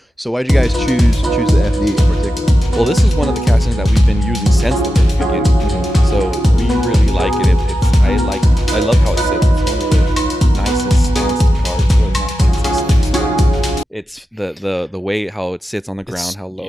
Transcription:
0.49 D#4 F4 B4 C#5 F5 B5, kick, closed hi-hat, shaker
0.63 snare, closed hi-hat
0.74 D#4 F4 B4, shaker
0.88 closed hi-hat
0.99 kick, snare, closed hi-hat, shaker
1.13 closed hi-hat
1.23 D#4 F4 B4, shaker
1.49 kick, closed hi-hat, shaker
1.63 snare
1.73 shaker
1.87 snare, closed hi-hat
1.97 D#4 F4 B4, kick, snare, closed hi-hat, shaker
2.12 snare
2.23 shaker
2.37 closed hi-hat
2.48 F#3 B3 F#4 A#4 B4 G#5 A#5, kick, closed hi-hat, shaker
2.61 snare, closed hi-hat
2.72 B3 F#4 B4, snare, shaker
2.86 closed hi-hat
2.97 kick, snare, closed hi-hat, shaker
3.11 closed hi-hat
3.22 B3 F#4 G#4, shaker
3.36 closed hi-hat
3.47 kick, closed hi-hat, shaker
3.60 snare
3.71 shaker
3.85 kick, snare, closed hi-hat
3.96 kick, snare, closed hi-hat, shaker
4.21 shaker
4.35 snare, closed hi-hat
4.46 C#4 D#4 F4 F#4 G#4 C#5 F5, kick, closed hi-hat, shaker
4.60 snare, closed hi-hat
4.71 C#4 F4 F#4 G#4, shaker
4.85 closed hi-hat
4.96 kick, snare, closed hi-hat, shaker
5.09 closed hi-hat
5.20 C#4 F4 F#4 G#4, shaker
5.45 kick, closed hi-hat, shaker
5.59 snare
5.69 shaker
5.84 snare, closed hi-hat
5.95 C#4 F4 F#4 G#4, kick, snare, closed hi-hat, shaker
6.09 snare
6.20 shaker
6.33 closed hi-hat
6.44 B3 F#4 A#4 B4 G#5 A#5, kick, closed hi-hat, shaker
6.58 snare, closed hi-hat
6.69 B3 F#4 B4, snare, shaker
6.83 closed hi-hat
6.94 kick, snare, closed hi-hat, shaker
7.08 closed hi-hat
7.19 B3 F#4 G#4, shaker
7.33 closed hi-hat
7.44 kick, closed hi-hat, shaker
7.57 snare
7.69 shaker
7.82 B3 F#4 A#4, kick, snare, closed hi-hat
7.93 kick, snare, closed hi-hat, shaker
8.07 B3 F#4 A#4
8.18 shaker
8.32 snare, closed hi-hat
8.43 D#4 F4 B4 C#5 D#5 B5, kick, closed hi-hat, shaker
8.57 snare, closed hi-hat
8.67 D#4 F4 B4, open hi-hat, shaker
8.82 closed hi-hat
8.92 kick, snare, closed hi-hat, shaker
9.06 closed hi-hat
9.17 D#4 F4 B4, open hi-hat, shaker
9.42 kick, closed hi-hat, shaker
9.56 snare
9.67 open hi-hat, shaker
9.80 snare, closed hi-hat
9.91 D#4 F4 B4, kick, snare, closed hi-hat, shaker
10.06 snare
10.16 open hi-hat, high woodblock, shaker
10.30 closed hi-hat
10.41 F#3 B3 F#4 A#4 B4 G#5 A#5, kick, closed hi-hat, shaker
10.55 snare, closed hi-hat
10.66 B3 F#4 B4, snare, open hi-hat, shaker
10.80 closed hi-hat
10.91 kick, snare, closed hi-hat, shaker
11.04 closed hi-hat
11.15 B3 F#4 G#4, open hi-hat, shaker
11.29 closed hi-hat
11.40 kick, closed hi-hat, shaker
11.54 snare
11.65 open hi-hat, shaker
11.79 kick, snare, closed hi-hat
11.89 kick, snare, closed hi-hat, shaker
12.15 open hi-hat, high woodblock, shaker
12.29 snare, closed hi-hat
12.39 C#4 D#4 F4 F#4 G#4 C#5 F5, kick, closed hi-hat, shaker
12.53 snare, closed hi-hat
12.64 C#4 F4 F#4 G#4, open hi-hat, shaker
12.78 closed hi-hat
12.89 kick, snare, closed hi-hat, shaker
13.03 closed hi-hat
13.13 C#4 F4 F#4 G#4, open hi-hat, shaker
13.38 kick, closed hi-hat, shaker
13.52 snare
13.63 snare, open hi-hat, shaker
13.77 closed hi-hat

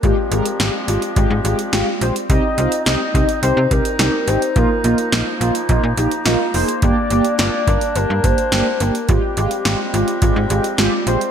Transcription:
Already playing: G3
0.03 G#1 F3 G#3 C4 F4 G4, kick, closed hi-hat
0.31 G#1 G#3 F4 A#4, closed hi-hat
0.45 closed hi-hat
0.59 G#1 G#3 F4 G4, snare, closed hi-hat
0.88 G#1 G#3 F4 G4, closed hi-hat
1.02 closed hi-hat
1.16 G#1 G#3 F4 G4, kick, closed hi-hat
1.30 G#2
1.44 G#1 G#3 F4 G4, closed hi-hat
1.59 closed hi-hat
1.72 G#1 G#3 F4 G4, snare, closed hi-hat
2.01 A#1 G#3 F4 G4 C5, closed hi-hat
2.16 closed hi-hat
2.29 C2 C4 D#4 G4 D#5, kick, closed hi-hat
2.57 C2 C4 D#4 F4, closed hi-hat
2.72 closed hi-hat
2.86 C2 C4 D#4 G4 D#5, snare, closed hi-hat
3.14 C2 C4 D#4 G4, kick, closed hi-hat
3.29 closed hi-hat
3.42 C2 C4 D#4 G4 C5, closed hi-hat
3.57 C3
3.71 C2 C4 D#4 G4 A#4, kick, closed hi-hat
3.85 closed hi-hat
3.99 C2 C4 D#4 G4, snare, closed hi-hat
4.27 G#1 C4 D#4 G4 C5, closed hi-hat
4.42 closed hi-hat
4.55 A#1 F3 A#3 D#4 F4 A#4, kick, closed hi-hat
4.84 A#1 A#3 D#4 F4, closed hi-hat
4.98 closed hi-hat
5.12 A#1 A#3 D#4 F4, snare, closed hi-hat
5.40 A#1 A#3 D#4 F4, closed hi-hat
5.55 closed hi-hat
5.69 A#1 A#3 D#4 F4, kick, closed hi-hat
5.83 A#2
5.97 A#1 A#3 D#4 G4, closed hi-hat
6.11 closed hi-hat
6.26 A#1 A#3 D#4 F4, snare, closed hi-hat
6.54 F1 A#3 D#4 G#4 C5, open hi-hat
6.69 closed hi-hat
6.82 G1 G3 A#3 D4 G4 D5, kick, closed hi-hat
7.10 G1 A#3 D4 G4, closed hi-hat
7.25 closed hi-hat
7.39 G1 A#3 D4 F4 D5, snare, closed hi-hat
7.67 G1 A#3 D4 A#4, kick, closed hi-hat
7.81 closed hi-hat
7.95 G1 A#3 D4 G4 A#4, closed hi-hat
8.10 G2
8.24 G1 A#3 D4 G4 C5, kick, closed hi-hat
8.38 closed hi-hat
8.52 G1 A#3 D4 G4, snare, closed hi-hat
8.80 G1 A#3 D4 G4 A#4, closed hi-hat
8.95 closed hi-hat
9.08 G#1 F3 G#3 C4 F4 G4, kick, closed hi-hat
9.37 G#1 G#3 F4 G4, closed hi-hat
9.51 closed hi-hat
9.65 G#1 G#3 F4 G4, snare, closed hi-hat
9.93 G#1 G#3 F4 G4, closed hi-hat
10.08 closed hi-hat
10.22 G#1 G#3 F4 G4, kick, closed hi-hat
10.36 G#2
10.50 G#1 G#3 F4 G4, closed hi-hat
10.64 closed hi-hat
10.78 G#1 G#3 F4 G4, snare, closed hi-hat
11.07 A#1 G#3 F4 G4 C5, closed hi-hat
11.21 closed hi-hat

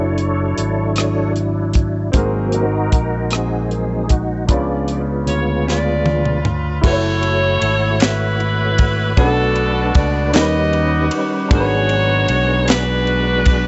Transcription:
Already playing: F#1 F#3 D4 E4 F#4 A4 C#5
0.18 closed hi-hat
0.58 G#1, closed hi-hat
0.96 cross-stick, closed hi-hat
1.36 closed hi-hat
1.73 kick, closed hi-hat
2.12 G#1 G#2 F#3 A#3 C4 F#4 G#4, kick, closed hi-hat
2.17 A#4
2.52 D#4 F#4 A#4, closed hi-hat
2.92 A#1, kick, closed hi-hat
3.30 C4 D#4 G#4, cross-stick, closed hi-hat
3.71 F#3 A#3 C4, closed hi-hat
4.09 F#4, kick, closed hi-hat
4.47 C#2 C#3 F3 G#3 B3 D4 F4 B4 D5, kick, closed hi-hat
4.52 C#4
4.88 closed hi-hat
5.27 D2 C#5, closed hi-hat
5.67 F4 B4 D5, snare
6.04 D3 F3 B3, high tom
6.25 mid tom
6.45 mid tom
6.81 F#1 A3 E4 F#4 A4 C#5, kick, crash
6.85 E4 A4 B4 C#5
6.93 C#5
7.23 ride
7.62 G#1, ride
8.00 E4 B4, snare, clap, ride
8.40 ride
8.78 kick, ride
9.16 B1 B2 A3 C#4 D4 F#4 A4 B4, kick, ride
9.23 D4
9.55 ride
9.95 C#2 D5, kick, ride
10.32 D#2 D#3 G3 C#4 D#4 F#4 G4 A#4 D#5, snare, clap, ride
10.41 B4
10.73 ride
11.11 ride
11.48 G#1 G#2 F#3 B3 D4 F#4 G#4, kick, ride
11.52 F#4 A#4 C#5
11.60 B4
11.89 ride
12.28 B1, ride
12.68 D4 F#4 B4, snare, clap, ride
13.07 ride
13.45 kick, ride

